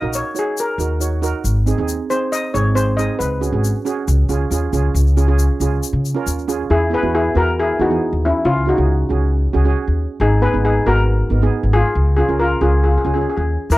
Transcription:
Already playing: D#5
0.02 A#1 D#4 F#4 A#4
0.13 C#5, shaker
0.34 D#4 F#4 C#5, shaker
0.39 G#4
0.57 A#4, shaker
0.78 D#2 D#4 F#4 A#4, shaker
1.00 D#4 F#4 C#5, shaker
1.22 D#4 F#4 A#4, shaker
1.44 G#1, shaker
1.66 C4 D#4 G#4, shaker
1.78 D#2 C4 D#4 G#4
1.88 shaker
2.10 C4 D#4 G#4 C5, shaker
2.32 D#5, shaker
2.54 G#1 C4 D#4 G#4 C#5, shaker
2.75 C4 D#4 G#4 C5, shaker
2.97 C4 D#4 G#4 D#5, shaker
3.19 C#2 B4, shaker
3.41 C#4 F#4 G#4, shaker
3.52 G#1 C#4 F#4 G#4
3.64 shaker
3.85 C#4 F#4 G#4, shaker
4.08 C#2, shaker
4.29 C#2 C#4 F4 G#4, shaker
4.51 D#2 C#4 F4 G#4, shaker
4.73 C#2 C#4 F4 G#4, shaker
4.95 C#2, shaker
5.07 shaker
5.17 C#4 F4 G#4, shaker
5.28 C#4 F4 G#4
5.39 shaker
5.60 C#2 C#4 F4 G#4, shaker
5.83 shaker
5.93 C#3
6.05 shaker
6.15 C#4 F4 A#4
6.26 D#2, shaker
6.39 shaker
6.48 C#4 F4 G#4, shaker
6.70 E2 E4 G#4
6.90 B3 E4 G#4
6.94 B4
7.02 E2 B3 E4 F#4
7.15 E4 G#4
7.34 E2 B3 E4 F#4 A#4 B4
7.60 E4 G#4
7.79 E2 B3 D#4 E4 F#4 G#4
7.90 E3 B3 G#4
8.13 D#2
8.25 C#4 E4
8.45 C#2 C#4 F4
8.66 C#4 D#4 F#4 G#4
8.77 C#2 C#4 F#4 G#4
9.09 C#2 C#4 F#4 G#4
9.53 C#2 C#4 F#4 G#4
9.65 C#4 F#4 G#4
9.88 D#2
10.20 G#1 D#4 G#4
10.41 B3 D#4 G#4 B4
10.53 G#1 B3 D#4 G#4
10.65 D#4 G#4
10.86 G#1 B3 D#4 F#4 A#4 B4
11.30 G#1 B3 D#4 A#4
11.42 B3 D#4 G#4
11.63 G#1
11.73 F4 G#4
11.95 C#2
12.17 C#4 F4 G#4
12.29 C#2 C#4 F4 A#4
12.40 F4 A#4
12.61 C#2 C#4 F4 G#4
12.84 F4 G#4
12.91 G#4
12.98 G#4
13.05 C#2 C#4 F4 G#4
13.14 C#4 F4 G#4
13.21 G#4
13.29 G#4
13.37 D#2 G#4
13.70 E2 E4 A#4, shaker

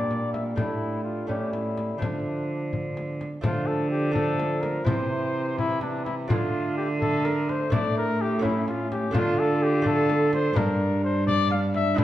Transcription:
Already playing: A#2 G3 A#3 D4 D5
0.11 frame drum
0.33 E5, frame drum
0.56 A2 G3 A3 D4 E4, frame drum
1.04 F4
1.27 A2 G3 A3 C#4 G4, frame drum
1.53 E4, frame drum
1.77 frame drum
1.98 D3 F3 A3 D4
2.02 D4, frame drum
2.73 frame drum
2.97 frame drum
3.21 frame drum
3.41 D3 F3 A3 D4 F4, frame drum
3.67 A4
3.91 G4
4.12 F3 A3 D4 A4, frame drum
4.39 frame drum
4.61 A#4, frame drum
4.84 C3 E3 E4 C5, frame drum
5.58 E3 E4, frame drum
5.81 D4, frame drum
6.05 E4, frame drum
6.28 D3 A3 D4 F4, frame drum
6.77 G4
7.00 A3 A4, frame drum
7.25 A#4, frame drum
7.49 C5, frame drum
7.70 A2 A3 D4 E4 D5, frame drum
7.98 A#4
8.22 G4
8.39 A3 C#4 E4
8.44 C#4 E4, frame drum
8.68 F4, frame drum
8.92 G4, frame drum
9.11 D3 A3 D4 F4, frame drum
9.16 F4
9.39 A4
9.63 G4
9.82 A3 D4 F4, frame drum
9.87 A4
10.10 frame drum
10.33 C5, frame drum
10.53 G2 D4 G4 A#4, frame drum
11.04 C5
11.26 D4 D5, frame drum
11.51 F5, frame drum
11.74 E5, frame drum
11.94 A2 D4 E4, frame drum
11.99 A2

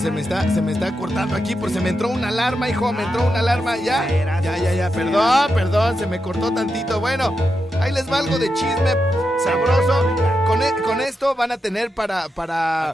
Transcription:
Already playing: G#2
0.25 B2
0.40 G#2
0.75 B2
1.09 D3
1.29 G#2
1.64 B2
1.79 G#2
2.14 B2
2.49 D3
2.68 G#2
3.04 B2
3.18 F#2
3.54 A2
3.89 C#3
4.09 F#2
4.43 A2
4.59 F#2
4.93 A2
5.28 C#3
5.48 F#2
5.83 A2
5.98 F#2
6.33 A2
6.68 C#3
6.88 F#2
7.23 A2
7.37 F#2
7.72 F#2
8.07 E3
8.26 E3
8.44 A4
8.61 C#3
8.77 F#2 C#5
9.12 A2 B4
9.46 C#3
9.66 F#2
10.01 A2
10.17 F#2 A4
10.52 A2
10.87 C#3

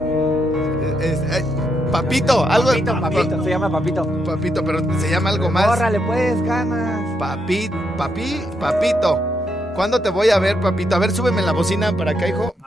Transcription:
Already playing: G#1 D#2 D#3 B3 D#4 G#4 D#5 F#5 G#5
0.05 A#4
0.30 B3
0.54 C#2 C#5
0.79 G#2
1.04 E3
1.31 B3
1.57 B1 B4
1.86 F#2
2.14 D#3
2.40 C#4
2.69 F#4
2.96 D#4
3.24 F#4
3.53 C#4
3.79 D#3
4.08 F#2
4.35 D#3
4.63 F#2
4.89 F#2 F#4 C#5
5.93 G#3 A#3 D#4 C#5
5.97 A#5
6.86 C#5 G#5
7.71 E2 E4 C#5
8.58 G#3 B3 C#4 D#5
8.64 F#4
9.47 G#4 E5
10.33 F#2 F4 C#5
11.29 F3 A#3 C#4 C#5 A#5
12.15 B4 G#5

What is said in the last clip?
Eh, es- eh, papito, algo. Papito, papito, se llama papito. Papito, pero se llama algo más. Bórrale, pues, ganas. Papi, papi, papito. ¿Cuándo te voy a ver, papito? A ver, súbeme la bocina para acá, hijo.